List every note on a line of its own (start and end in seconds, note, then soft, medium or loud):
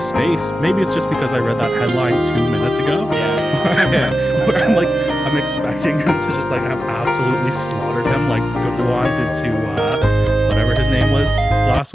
0.00 0.11 G1 medium
0.00 0.11 G2 medium
0.00 0.13 F3 medium
0.00 0.11 G3 medium
0.00 2.08 A#3 medium
0.00 0.13 D4 medium
0.00 0.17 F4 loud
0.00 0.11 G4 medium
0.00 0.17 G4 medium
0.00 0.16 A#4 loud
0.00 0.16 C5 medium
0.14 2.08 G#1 medium
0.14 2.08 G#2 medium
0.14 6.04 D#3 medium
0.14 2.11 G#3 medium
0.14 0.35 C4 medium
0.14 2.11 C4 medium
0.14 0.36 G#4 medium
0.14 2.11 G#4 medium
0.14 0.36 A#4 loud
0.39 0.60 C4 medium
0.39 0.60 G#4 medium
0.39 0.61 A#4 medium
0.63 0.84 C4 medium
0.63 0.85 G#4 medium
0.63 0.85 A#4 medium
0.87 1.09 C4 medium
0.87 1.09 G#4 medium
0.87 1.10 C5 medium
1.12 1.34 C4 medium
1.12 1.34 G#4 medium
1.12 1.35 C5 loud
1.36 1.58 C4 medium
1.36 1.59 G#4 medium
1.36 1.59 C5 medium
1.61 1.83 C4 medium
1.61 1.83 G#4 medium
1.61 1.88 G#4 medium
1.61 1.84 C5 medium
1.86 2.08 C4 medium
1.86 2.37 F4 medium
1.86 2.08 G#4 medium
1.86 2.09 C5 medium
2.10 3.81 D#2 medium
2.10 3.81 D#3 medium
2.10 8.01 G3 medium
2.10 3.84 A#3 medium
2.10 2.32 D#4 medium
2.10 2.33 F4 medium
2.10 3.83 F4 medium
2.10 6.03 G4 medium
2.10 2.33 G4 medium
2.35 2.57 D#4 medium
2.35 2.58 F4 medium
2.35 2.58 G4 medium
2.35 2.86 G4 medium
2.60 2.82 D#4 medium
2.60 2.82 F4 medium
2.60 2.83 G4 medium
2.85 3.07 D#4 medium
2.85 3.07 F4 soft
2.85 3.08 G4 medium
2.85 2.94 G4 medium
3.09 3.31 D#4 medium
3.09 3.31 F4 medium
3.09 3.32 A#4 medium
3.09 3.37 A#4 medium
3.34 3.56 D#4 medium
3.34 3.56 F4 medium
3.34 3.57 G4 medium
3.34 4.07 D#5 medium
3.59 3.81 D#4 medium
3.59 3.81 F4 soft
3.59 3.82 G4 medium
3.84 5.79 C2 medium
3.84 5.79 C3 medium
3.84 6.05 C4 medium
3.84 4.26 D4 medium
3.84 4.27 D#4 medium
3.84 4.27 C5 medium
4.12 4.60 C5 medium
4.33 4.55 D4 medium
4.33 4.55 D#4 medium
4.33 4.56 C5 medium
4.58 4.79 D4 medium
4.58 4.80 D#4 medium
4.58 4.81 C5 medium
4.58 5.06 C5 medium
4.83 5.04 D4 medium
4.83 5.05 D#4 medium
4.83 5.05 D5 medium
5.08 5.29 D4 medium
5.08 5.30 D#4 medium
5.08 5.30 A#4 medium
5.08 5.55 D#5 medium
5.33 5.54 D4 medium
5.33 5.54 D#4 medium
5.33 5.55 C5 medium
5.57 5.78 D4 medium
5.57 5.79 D#4 medium
5.57 5.79 C5 medium
5.82 6.03 D4 medium
5.82 6.04 D#4 medium
5.82 6.04 C5 medium
6.07 8.01 G1 medium
6.07 8.01 G2 medium
6.07 8.04 D3 medium
6.07 9.99 A#3 medium
6.07 6.28 F4 loud
6.07 9.01 F4 medium
6.07 6.29 G4 medium
6.07 9.99 A#4 medium
6.07 6.29 A#4 loud
6.31 6.52 F4 medium
6.31 6.53 G4 medium
6.31 6.53 C5 medium
6.56 6.77 F4 medium
6.56 6.78 G4 medium
6.56 6.78 A#4 medium
6.80 7.02 F4 medium
6.80 7.02 G4 medium
6.80 7.03 C5 medium
7.05 7.26 F4 medium
7.05 7.27 G4 medium
7.05 7.27 A#4 loud
7.31 7.52 F4 medium
7.31 7.52 G4 medium
7.31 7.53 C5 medium
7.55 7.76 F4 medium
7.55 7.77 G4 medium
7.55 7.77 C5 medium
7.80 8.01 F4 medium
7.80 8.01 G4 medium
7.80 8.02 A#4 medium
8.05 9.00 A#1 medium
8.05 9.00 A#2 medium
8.05 9.03 D3 medium
8.05 9.03 F3 medium
8.05 8.26 D4 medium
8.05 8.26 F4 medium
8.05 8.27 A#4 loud
8.30 8.51 D4 medium
8.30 8.51 F4 medium
8.30 8.52 A#4 medium
8.54 8.75 D4 medium
8.54 8.76 F4 medium
8.54 8.76 G4 medium
8.78 8.99 D4 medium
8.78 9.00 F4 medium
8.78 9.00 C5 medium
9.03 9.99 D#2 medium
9.03 10.02 C#3 medium
9.03 9.99 D#3 medium
9.03 10.01 G3 medium
9.03 10.01 D#4 medium
9.03 9.24 D#4 medium
9.03 9.25 G4 medium
9.03 9.25 C#5 loud
9.27 9.49 D#4 medium
9.27 9.49 G4 medium
9.27 9.50 C#5 medium
9.52 9.73 D#4 medium
9.52 9.74 G4 medium
9.52 9.74 C#5 medium
9.77 9.99 D#4 medium
9.77 9.99 G4 medium
9.77 10.01 A#4 medium
9.77 10.00 A#4 medium
10.02 10.23 G#1 medium
10.02 10.73 G#2 medium
10.02 11.74 C3 medium
10.02 11.79 D#3 medium
10.02 11.74 G#3 medium
10.02 10.23 D#4 medium
10.02 11.74 D#4 medium
10.02 11.74 G#4 medium
10.02 10.24 G#4 medium
10.02 10.26 C5 medium
10.02 10.24 C5 medium
10.27 10.48 G#1 medium
10.27 10.48 D#4 medium
10.27 10.48 G#4 medium
10.27 10.50 C5 medium
10.27 10.49 C5 medium
10.51 10.72 G#1 medium
10.51 10.73 D#4 medium
10.51 10.73 G#4 medium
10.51 10.73 C5 medium
10.51 10.75 D#5 medium
10.76 10.97 G#1 medium
10.76 10.97 D#4 medium
10.76 10.98 G#4 medium
10.76 11.00 D#5 medium
10.76 10.98 D#5 medium
11.01 11.21 G#1 medium
11.01 11.22 D#4 medium
11.01 11.22 G#4 medium
11.01 11.40 D#5 medium
11.01 11.23 D#5 medium
11.25 11.46 G#1 medium
11.25 11.47 D#4 medium
11.25 11.47 G#4 medium
11.25 11.48 D#5 medium
11.38 11.76 F5 medium
11.50 11.71 G#1 medium
11.50 11.71 D#4 medium
11.50 11.72 G#4 medium
11.50 11.72 C5 medium
11.74 11.79 D#2 medium
11.74 11.79 A#2 medium
11.74 11.79 D#3 medium
11.74 11.79 G3 medium
11.74 11.79 D#4 medium
11.74 11.79 G4 medium
11.74 11.79 D#5 medium